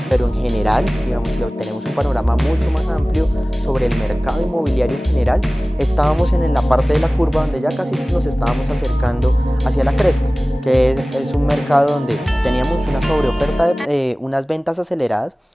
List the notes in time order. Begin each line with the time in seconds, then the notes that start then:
0.07 F#3
0.11 F1 A3, kick, open hi-hat
0.17 D#4
0.49 open hi-hat
0.72 snare
0.87 snare, open hi-hat
1.25 D#1, snare, open hi-hat
1.63 open hi-hat
1.86 snare
2.01 kick, open hi-hat
2.23 C2
2.39 snare, open hi-hat
2.62 snare
2.75 F1 F#3 A3, open hi-hat
2.79 F#4
2.98 kick
3.10 F#3
3.15 F1 A3, kick, open hi-hat
3.20 D#4
3.53 open hi-hat
3.75 snare
3.91 snare, open hi-hat
4.29 D#1, open hi-hat
4.66 kick, open hi-hat
4.89 snare
5.05 C2, open hi-hat
5.26 kick
5.43 F1, snare, open hi-hat
5.64 closed hi-hat
5.79 A1 F#3 A3, open hi-hat
5.83 F#4
6.03 snare
6.15 C#3, kick, open hi-hat
6.19 A#1 A#3 A4
6.24 C4
6.56 open hi-hat
6.79 snare
6.94 snare, open hi-hat
7.33 F1, snare, open hi-hat
7.71 open hi-hat
7.93 snare
8.08 kick, open hi-hat
8.30 F1
8.46 snare, open hi-hat
8.69 snare
8.82 A#1 C#3 A#3, open hi-hat
8.87 D#4
9.06 kick
9.18 C#3
9.22 A#1 A#3, kick, open hi-hat
9.27 C4
9.60 open hi-hat
9.83 snare
9.98 snare, open hi-hat
10.36 F1, open hi-hat
10.74 kick, open hi-hat
10.97 snare
11.12 open hi-hat
11.34 kick
11.50 snare, open hi-hat
11.72 closed hi-hat
11.86 C#3 A#3, open hi-hat
11.91 D#4
12.10 snare
12.22 F#3
12.26 F1 A3 A4, kick, open hi-hat
12.31 D#4
12.64 open hi-hat
12.87 snare
13.02 F4, snare, open hi-hat
13.40 D#1, snare, open hi-hat
13.78 D#4, open hi-hat